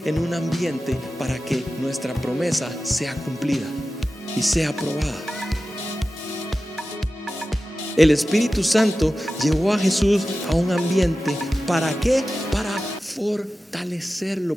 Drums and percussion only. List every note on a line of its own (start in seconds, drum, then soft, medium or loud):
0.16 high bongo medium
0.16 low conga medium
0.52 snare loud
0.66 high bongo medium
0.92 low conga medium
1.03 high bongo medium
1.28 low conga medium
1.52 snare loud
1.66 high conga medium
2.15 high bongo medium
2.15 low conga medium
2.52 snare loud
2.66 high bongo medium
2.90 low conga medium
3.16 high conga medium
3.52 snare loud
3.78 high conga soft
4.03 kick loud
4.03 closed hi-hat medium
4.28 open hi-hat loud
4.41 closed hi-hat medium
4.53 kick medium
4.53 snare loud
4.53 closed hi-hat medium
4.78 open hi-hat loud
4.78 high woodblock medium
4.91 closed hi-hat medium
5.02 kick loud
5.02 closed hi-hat medium
5.28 open hi-hat loud
5.28 high woodblock medium
5.41 closed hi-hat medium
5.41 high woodblock medium
5.52 kick loud
5.52 snare loud
5.52 closed hi-hat medium
5.78 open hi-hat loud
5.90 closed hi-hat medium
6.02 kick loud
6.02 closed hi-hat medium
6.16 open hi-hat medium
6.28 open hi-hat loud
6.41 closed hi-hat medium
6.52 kick medium
6.52 snare loud
6.52 closed hi-hat medium
6.78 open hi-hat loud
6.78 high woodblock medium
6.91 closed hi-hat medium
7.03 kick loud
7.03 closed hi-hat medium
7.27 open hi-hat loud
7.27 high woodblock medium
7.41 closed hi-hat medium
7.41 high woodblock medium
7.52 kick loud
7.52 snare loud
7.52 closed hi-hat medium
7.78 open hi-hat loud
7.91 closed hi-hat medium
8.03 kick loud
8.03 closed hi-hat medium
8.28 open hi-hat loud
8.41 closed hi-hat medium
8.53 kick loud
8.53 snare loud
8.53 closed hi-hat medium
8.78 open hi-hat loud
8.78 high woodblock medium
8.91 closed hi-hat medium
9.02 kick loud
9.02 closed hi-hat medium
9.28 open hi-hat loud
9.28 high woodblock medium
9.41 closed hi-hat medium
9.41 high woodblock medium
9.52 kick loud
9.52 snare loud
9.52 closed hi-hat medium
9.78 open hi-hat loud
9.91 closed hi-hat medium
10.02 kick loud
10.02 closed hi-hat medium
10.15 open hi-hat medium
10.28 open hi-hat loud
10.41 closed hi-hat medium
10.52 kick loud
10.52 snare loud
10.52 closed hi-hat medium
10.78 open hi-hat loud
10.78 high woodblock medium
10.90 closed hi-hat medium
11.02 kick loud
11.02 closed hi-hat medium
11.28 open hi-hat loud
11.28 high woodblock medium
11.40 closed hi-hat medium
11.40 high woodblock medium
11.52 kick medium
11.52 snare loud
11.52 closed hi-hat medium
11.77 open hi-hat loud
11.91 closed hi-hat medium
12.03 kick loud
12.03 closed hi-hat medium
12.03 tambourine soft
12.28 open hi-hat loud
12.28 tambourine medium
12.40 closed hi-hat medium
12.40 tambourine soft
12.52 kick loud
12.52 snare loud
12.52 closed hi-hat medium
12.52 tambourine soft
12.77 open hi-hat loud
12.77 tambourine medium
12.77 high woodblock medium
12.90 closed hi-hat medium
12.90 tambourine soft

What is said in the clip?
en un ambiente para que nuestra promesa sea cumplida y sea aprobada. El Espíritu Santo llevó a Jesús a un ambiente. ¿Para qué? Para fortalecerlo.